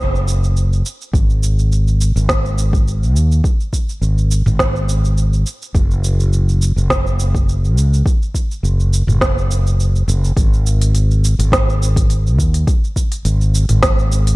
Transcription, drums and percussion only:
0.00 shaker soft
0.15 shaker soft
0.28 shaker medium
0.44 shaker soft
0.57 shaker soft
0.73 shaker soft
0.86 shaker medium
1.01 shaker soft
1.14 kick loud
1.14 shaker soft
1.30 shaker soft
1.43 shaker medium
1.59 shaker soft
1.72 shaker soft
1.88 shaker soft
2.01 shaker medium
2.17 shaker soft
2.29 kick loud
2.29 snare medium
2.29 shaker soft
2.45 shaker soft
2.58 shaker medium
2.73 kick loud
2.73 shaker soft
2.88 shaker soft
3.03 shaker soft
3.16 shaker medium
3.32 shaker soft
3.44 kick loud
3.44 shaker soft
3.60 shaker soft
3.73 kick medium
3.73 shaker medium
3.89 shaker soft
4.02 shaker soft
4.18 shaker soft
4.31 shaker medium
4.46 mid tom medium
4.46 shaker soft
4.59 kick medium
4.59 snare medium
4.59 shaker soft
4.76 shaker soft
4.89 shaker medium
5.05 shaker soft
5.18 shaker soft
5.33 shaker soft
5.47 shaker medium
5.62 shaker soft
5.75 kick loud
5.75 shaker soft
5.91 shaker soft
6.04 shaker medium
6.20 shaker soft
6.33 shaker soft
6.49 shaker soft
6.62 shaker medium
6.78 shaker soft
6.90 kick loud
6.90 snare medium
6.90 shaker soft
7.07 shaker soft
7.20 shaker medium
7.35 kick loud
7.35 shaker soft
7.49 shaker soft
7.65 shaker soft
7.78 shaker medium
7.94 shaker soft
8.06 kick loud
8.06 shaker soft
8.22 shaker soft
8.35 kick medium
8.35 shaker medium
8.51 shaker soft
8.65 shaker soft
8.80 shaker soft
8.93 shaker medium
9.08 mid tom medium
9.08 shaker soft
9.21 kick loud
9.21 snare medium
9.21 shaker soft
9.38 shaker soft
9.51 shaker medium
9.67 shaker soft
9.80 shaker soft
9.96 shaker soft
10.09 shaker medium
10.24 shaker soft
10.37 kick loud
10.37 open hi-hat soft
10.37 shaker soft
10.54 shaker soft
10.67 shaker medium
10.82 open hi-hat medium
10.82 shaker soft
10.95 open hi-hat soft
10.95 shaker soft
11.11 shaker soft
11.25 shaker medium
11.40 open hi-hat medium
11.40 shaker soft
11.52 kick loud
11.52 snare medium
11.52 open hi-hat soft
11.52 shaker soft
11.69 shaker soft
11.83 shaker medium
11.96 kick loud
11.96 open hi-hat medium
11.96 shaker soft
12.10 open hi-hat soft
12.10 shaker soft
12.27 shaker soft
12.39 kick medium
12.39 shaker medium
12.54 open hi-hat medium
12.54 shaker soft
12.67 kick loud
12.67 open hi-hat soft
12.67 shaker soft
12.84 shaker soft
12.96 kick medium
12.96 shaker medium
13.12 open hi-hat medium
13.12 shaker soft
13.25 open hi-hat soft
13.25 shaker soft
13.41 shaker soft
13.55 shaker medium
13.69 mid tom medium
13.69 open hi-hat medium
13.69 shaker soft
13.83 kick loud
13.83 snare medium
13.83 open hi-hat soft
13.83 shaker soft
13.99 shaker soft
14.12 shaker medium
14.27 open hi-hat medium
14.27 shaker soft

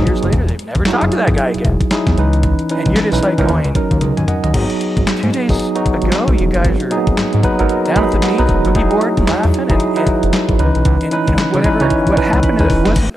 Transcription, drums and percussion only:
0.07 kick medium
0.07 closed hi-hat medium
0.23 closed hi-hat soft
0.33 kick loud
0.33 closed hi-hat medium
0.49 closed hi-hat soft
0.59 closed hi-hat medium
0.75 kick medium
0.75 closed hi-hat medium
0.85 snare loud
0.85 clap medium
0.85 closed hi-hat medium
1.01 closed hi-hat soft
1.12 closed hi-hat medium
1.28 kick medium
1.28 closed hi-hat medium
1.38 closed hi-hat medium
1.54 closed hi-hat medium
1.65 kick medium
1.65 closed hi-hat medium
1.81 kick medium
1.81 closed hi-hat medium
1.91 snare loud
1.91 clap medium
1.91 closed hi-hat medium
2.07 kick medium
2.07 snare medium
2.07 closed hi-hat soft
2.18 closed hi-hat medium
2.33 closed hi-hat medium
2.43 kick loud
2.43 closed hi-hat medium
2.59 closed hi-hat medium
2.69 closed hi-hat medium
2.86 kick loud
2.86 closed hi-hat medium
2.96 snare loud
2.96 clap medium
2.96 closed hi-hat medium
3.12 closed hi-hat soft
3.23 closed hi-hat medium
3.38 kick medium
3.38 closed hi-hat medium
3.49 closed hi-hat medium
3.64 closed hi-hat medium
3.75 kick medium
3.75 closed hi-hat medium
3.91 kick medium
3.91 closed hi-hat medium
4.01 closed hi-hat medium
4.01 high tom medium
4.17 closed hi-hat soft
4.17 mid tom medium
4.28 closed hi-hat medium
4.28 mid tom medium
4.44 closed hi-hat soft
4.44 floor tom medium
4.54 kick loud
4.54 closed hi-hat medium
4.54 crash medium
4.70 closed hi-hat medium
4.81 closed hi-hat medium
4.97 kick loud
4.97 closed hi-hat medium
5.07 snare loud
5.07 clap medium
5.07 closed hi-hat medium
5.23 closed hi-hat soft
5.34 closed hi-hat medium
5.49 kick medium
5.49 closed hi-hat soft
5.59 closed hi-hat medium
5.76 closed hi-hat medium
5.86 kick medium
5.86 closed hi-hat medium
6.02 closed hi-hat medium
6.12 snare loud
6.12 clap medium
6.12 closed hi-hat medium
6.28 kick loud
6.28 closed hi-hat soft
6.38 closed hi-hat medium
6.54 closed hi-hat medium
6.65 kick loud
6.65 closed hi-hat medium
6.80 closed hi-hat medium
6.91 closed hi-hat medium
7.07 kick loud
7.07 closed hi-hat medium
7.17 snare loud
7.17 clap medium
7.17 closed hi-hat medium
7.33 closed hi-hat soft
7.43 kick medium
7.43 closed hi-hat medium
7.59 closed hi-hat soft
7.69 closed hi-hat medium
7.86 closed hi-hat medium
7.96 kick medium
7.96 closed hi-hat medium
8.12 closed hi-hat medium
8.22 snare loud
8.22 clap medium
8.22 closed hi-hat medium
8.38 closed hi-hat soft
8.49 kick medium
8.49 closed hi-hat medium
8.65 closed hi-hat medium
8.75 kick loud
8.75 closed hi-hat medium
8.91 closed hi-hat medium
9.01 closed hi-hat medium
9.17 kick medium
9.17 closed hi-hat medium
9.27 snare loud
9.27 clap medium
9.27 closed hi-hat medium
9.43 closed hi-hat soft
9.54 closed hi-hat medium
9.70 kick loud
9.70 closed hi-hat medium
9.80 closed hi-hat medium
9.96 closed hi-hat medium
10.07 kick medium
10.07 closed hi-hat medium
10.23 closed hi-hat medium
10.33 snare loud
10.33 clap medium
10.33 closed hi-hat medium
10.49 kick medium
10.49 closed hi-hat soft
10.59 closed hi-hat medium
10.75 closed hi-hat medium
10.85 kick loud
10.85 closed hi-hat medium
11.01 closed hi-hat medium
11.11 closed hi-hat medium
11.28 kick loud
11.28 closed hi-hat medium
11.38 snare loud
11.38 clap medium
11.38 closed hi-hat medium
11.54 closed hi-hat soft
11.64 kick medium
11.64 closed hi-hat medium
11.80 closed hi-hat medium
11.90 kick medium
11.90 closed hi-hat medium
12.07 kick medium
12.07 closed hi-hat medium
12.17 kick medium
12.17 closed hi-hat medium
12.33 kick medium
12.33 closed hi-hat medium
12.43 kick medium
12.43 closed hi-hat medium
12.59 kick medium
12.59 closed hi-hat soft
12.70 kick loud
12.70 open hi-hat medium
12.85 snare medium
12.85 closed hi-hat medium
12.96 kick loud
12.96 closed hi-hat medium
12.96 crash loud

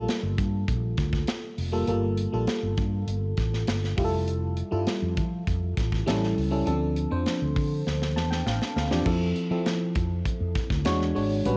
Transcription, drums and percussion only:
0.09 snare medium
0.09 closed hi-hat medium
0.38 kick medium
0.38 closed hi-hat medium
0.68 kick medium
0.68 closed hi-hat medium
0.98 kick medium
0.98 snare soft
0.98 closed hi-hat medium
1.13 kick medium
1.13 snare soft
1.27 snare loud
1.27 closed hi-hat loud
1.58 open hi-hat medium
1.88 closed hi-hat medium
2.18 closed hi-hat medium
2.47 snare loud
2.47 closed hi-hat medium
2.77 kick medium
2.77 closed hi-hat medium
3.08 closed hi-hat medium
3.37 kick medium
3.37 snare soft
3.37 closed hi-hat medium
3.53 snare soft
3.67 snare loud
3.67 closed hi-hat loud
3.84 snare soft
3.98 kick loud
3.98 open hi-hat medium
4.28 closed hi-hat medium
4.57 closed hi-hat medium
4.87 snare medium
4.87 closed hi-hat medium
5.17 kick medium
5.17 closed hi-hat medium
5.47 kick medium
5.47 closed hi-hat medium
5.77 kick medium
5.77 snare soft
5.77 closed hi-hat medium
5.92 kick medium
5.92 snare soft
6.08 snare loud
6.08 closed hi-hat loud
6.24 snare soft
6.38 open hi-hat medium
6.67 closed hi-hat medium
6.96 closed hi-hat medium
7.26 snare medium
7.26 closed hi-hat medium
7.56 kick medium
7.56 open hi-hat medium
7.87 snare medium
8.02 snare medium
8.17 snare medium
8.32 snare medium
8.47 snare medium
8.62 snare medium
8.77 snare medium
8.91 snare medium
9.06 kick loud
9.06 crash medium
9.36 closed hi-hat medium
9.66 snare medium
9.66 closed hi-hat medium
9.95 kick medium
9.95 closed hi-hat medium
10.25 kick medium
10.25 closed hi-hat medium
10.55 kick medium
10.55 snare soft
10.55 closed hi-hat medium
10.70 kick medium
10.70 snare soft
10.85 snare loud
10.85 closed hi-hat loud
11.01 snare soft
11.16 open hi-hat medium
11.45 closed hi-hat medium

